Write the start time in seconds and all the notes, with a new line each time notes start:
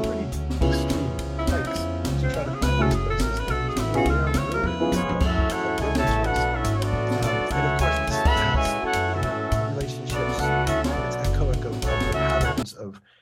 Already playing: C#3 F#3 A3 C#4 E4 F#4 A4
0.03 E2, kick, ride
0.32 D2, hi-hat pedal
0.50 snare
0.61 C#2 C#3 F3 B3 C#4 E4 F4 G#4, kick, crash
0.90 E2, kick, snare, hi-hat pedal, ride
1.19 C#2, kick, ride
1.39 E4
1.47 E2 D#4, kick, snare, hi-hat pedal, ride
1.65 E4, muted upright bass stroke, ride
1.75 F2, kick, ride
2.04 C#2, kick, snare, hi-hat pedal, ride
2.23 C4
2.33 B1 C#4, kick, ride
2.45 E4
2.51 G#4, muted upright bass stroke
2.61 C#2 B4, kick, snare, hi-hat pedal, ride
2.79 A3 C#4 E4 F#4 G#4 A4
2.90 F#1 F#3 A3 G#4, kick, ride
3.10 A4
3.19 A1 A#4, kick, snare, hi-hat pedal, ride
3.37 B4, ride
3.44 B1 D3 B3 F#4, kick, ride
3.51 A4
3.68 G#4
3.76 A1 E4, kick, snare, hi-hat pedal, ride
3.93 B3 C#4 E4 F4 F#4 G#4, ride
4.04 C#2 C#3 F3 E4, kick, ride
4.10 F4
4.26 A4
4.34 D2, kick, snare, hi-hat pedal, ride
4.38 C#5
4.52 A#4, ride
4.63 E2 B4, high tom
4.79 B3 C#4 E4 F4 G#4
4.91 F2 F3 G#3 B3 C#4 F4 G#4 C#5, hi-hat pedal, high tom
5.02 C#2
5.09 B1, floor tom
5.20 F#2 C#3 F#3 A3 C#4 E4 F#4 A4 E5, kick, snare, crash
5.39 kick
5.49 E2 A3 C#4 E4 F#4 A4 C#5 F#5, kick, hi-hat pedal, ride
5.78 C#2 G#3 E4 A4 C#5 G#5, kick, ride
5.94 C#3 E3 A3 F#4 C#5 E5 A5, snare, ride
6.07 A1, hi-hat pedal
6.23 A3 D4 F#4 A4 B4 F#5, ride
6.36 B1 D3 B3 F#4, kick, ride
6.53 C#4 E4 F#4 A4 E5
6.64 G#1, kick, hi-hat pedal, ride
6.76 F#3 A3 C#5
6.80 B3 D4 F#4 A4 D5, ride
6.93 A1, kick
7.11 snare
7.20 B1 F#3 A3 B3 D4 F#4 A4 D5, kick, hi-hat pedal, ride
7.39 muted upright bass stroke
7.48 C#2 E3 A3 C#4 E4 F#4 A4 F#5, kick, ride
7.52 C#5
7.78 D2 C#3 E3 G#3 F#4 C#5 E5 G#5, kick, hi-hat pedal, ride
7.96 ride
8.06 E2 C#3 E3 A3 F#4 C#5 E5 A5, kick, ride
8.23 C#3 E3 B3 A4 E5 F#5 B5, kick, crash
8.36 G#2, hi-hat pedal
8.53 C#3 E3 G#3 F#4 C#5 E5 G#5, muted upright bass stroke, kick
8.65 A2, kick, ride
8.80 A3 C#4 F#4 A4, muted upright bass stroke
8.84 E4 C#5 F#5
8.93 F#2, kick, hi-hat pedal, ride
9.09 A3 C#4 E4
9.14 C#4 F#4 A4 E5
9.23 G#2, kick, ride
9.52 A2, kick, hi-hat pedal, ride
9.80 B2 D3 B3, kick, ride
10.08 B1 F#3 A3 B3 D4 F#4 A4 D5, kick, hi-hat pedal, ride
10.28 snare
10.38 C#2 A3 D4 F#4 A4 B4 F#5, kick, ride
10.65 D2 C#4 E4 F#4 A4 E5, kick, hi-hat pedal, ride
10.82 F#3 A3 B3 D4 F#4 A4 D5, snare, ride
10.95 B1
11.24 F#1, kick, hi-hat pedal, ride
11.53 A1, kick, ride
11.71 snare
11.82 B1 F#3 A3 B3 C#4 F#4 A4 C#5, kick, hi-hat pedal, ride
11.92 A1
12.00 F#1, snare, ride
12.11 C#2 E3 A3 C#4 E4 F#4 A4 E5, kick, ride
12.30 ride
12.40 D2 A3 C#4 E4 F#4 A4 C#5 F#5, kick, hi-hat pedal, ride
12.57 A3 C#4 E4 F#4 A4 E5, snare, ride